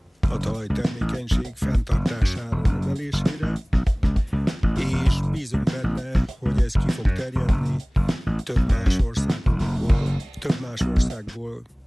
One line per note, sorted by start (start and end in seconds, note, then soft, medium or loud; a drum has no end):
0.23 0.50 F#1 medium
0.23 kick loud
0.23 closed hi-hat medium
0.41 closed hi-hat medium
0.54 closed hi-hat medium
0.70 0.82 C#2 medium
0.84 snare loud
0.84 closed hi-hat medium
1.01 1.12 A1 medium
1.14 closed hi-hat medium
1.31 1.43 B1 medium
1.31 kick medium
1.31 snare soft
1.31 closed hi-hat soft
1.45 muted slap bass stroke soft
1.45 closed hi-hat medium
1.62 1.73 C#2 medium
1.75 kick medium
1.75 closed hi-hat medium
1.91 2.03 F#1 medium
1.91 kick medium
2.06 snare loud
2.06 closed hi-hat loud
2.22 2.33 F#2 medium
2.22 kick medium
2.35 snare soft
2.35 closed hi-hat medium
2.52 2.64 E1 medium
2.65 2.92 F#1 medium
2.65 kick loud
2.65 closed hi-hat medium
2.82 closed hi-hat soft
2.96 closed hi-hat medium
3.13 3.24 F#1 medium
3.25 muted slap bass stroke soft
3.25 snare loud
3.25 closed hi-hat loud
3.42 3.54 A1 medium
3.56 closed hi-hat medium
3.73 3.85 B1 medium
3.73 kick medium
3.73 snare soft
3.86 muted slap bass stroke soft
3.86 kick medium
3.86 closed hi-hat medium
4.03 4.15 C#2 medium
4.03 kick medium
4.03 snare soft
4.16 kick medium
4.16 closed hi-hat medium
4.32 4.45 C#2 medium
4.47 snare loud
4.47 closed hi-hat medium
4.63 4.75 A1 medium
4.63 kick medium
4.76 4.91 F#1 medium
4.76 snare soft
4.76 closed hi-hat medium
4.93 5.05 E1 medium
5.06 5.33 F#1 loud
5.06 kick loud
5.06 closed hi-hat medium
5.23 closed hi-hat soft
5.36 closed hi-hat medium
5.54 5.66 C#2 medium
5.67 snare loud
5.67 closed hi-hat medium
5.84 5.96 A1 medium
5.97 closed hi-hat medium
6.15 6.27 B1 medium
6.15 kick medium
6.15 snare soft
6.28 muted slap bass stroke soft
6.28 closed hi-hat medium
6.45 6.57 C#2 medium
6.58 kick medium
6.58 closed hi-hat medium
6.75 6.87 F#1 medium
6.75 kick medium
6.89 snare loud
6.89 closed hi-hat medium
7.05 7.17 F#2 medium
7.05 kick medium
7.18 snare soft
7.18 closed hi-hat medium
7.35 7.47 E1 medium
7.49 7.75 F#1 loud
7.49 kick loud
7.49 closed hi-hat medium
7.66 closed hi-hat medium
7.80 closed hi-hat medium
7.96 8.08 F#1 medium
7.96 kick medium
8.09 muted slap bass stroke soft
8.09 snare loud
8.09 closed hi-hat medium
8.26 8.38 A1 medium
8.39 closed hi-hat medium
8.56 8.68 B1 medium
8.56 kick medium
8.56 snare soft
8.69 8.85 F#2 medium
8.69 kick medium
8.69 closed hi-hat medium
8.86 8.98 F#2 medium
8.86 kick medium
8.86 snare soft
8.99 kick medium
8.99 closed hi-hat medium
9.16 9.28 C#2 medium
9.30 snare medium
9.30 closed hi-hat loud
9.46 9.58 E1 medium
9.46 kick medium
9.59 9.76 F#1 medium
9.59 snare soft
9.59 open hi-hat medium
9.76 9.88 E1 medium
9.89 10.16 F#1 medium
9.89 kick loud
9.89 crash medium
10.06 closed hi-hat medium
10.20 closed hi-hat medium
10.37 muted slap bass stroke soft
10.49 snare loud
10.49 closed hi-hat medium
10.79 11.06 B1 medium
10.79 closed hi-hat medium
10.96 kick medium
10.96 closed hi-hat soft
11.10 closed hi-hat loud
11.27 muted slap bass stroke soft
11.27 snare soft